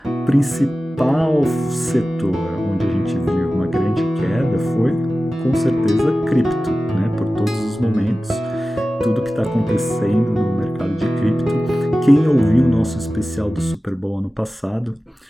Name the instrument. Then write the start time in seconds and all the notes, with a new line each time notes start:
nylon-string guitar
0.05 B2 B3 E4 F#4
0.29 B3
0.51 E3
0.97 E3 A4
1.21 E4
1.43 B2 B3 E4 F#4
1.66 B3
1.88 E3
2.33 E3 A4
2.58 E4
2.80 B2 E4
3.05 B3
3.27 G#4
3.51 E4
3.74 F#4
3.97 E3 E4
4.19 B2
4.43 B3
4.66 F#4
4.88 E4
5.10 B3
5.32 E3
5.53 B2 E4
5.77 A3
5.88 B3
5.99 G#4
6.23 E4
6.44 C#3 F#4
6.67 B2 E4
6.89 A2
7.13 C#4
7.35 F#4
7.47 G#4
7.59 E4
7.82 G#2
8.07 A2
8.30 B2 E5
8.53 E4
8.77 C#5
9.01 B4
9.22 E4
9.44 E3 A4
9.67 B2 B4
9.90 F#4
10.13 F#4
10.36 F#4
10.58 E4
10.79 E3
11.01 B2 E4
11.25 E3
11.47 G#4
11.69 G#4
11.93 F#4
12.16 E3
12.38 E2 E4
12.86 E3
13.10 E3
13.57 E3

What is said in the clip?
principal setor onde a gente viu uma grande queda foi com certeza cripto, né? Por todos os momentos tudo que está acontecendo no mercado de cripto. Quem ouviu o nosso especial do Super Bowl ano passado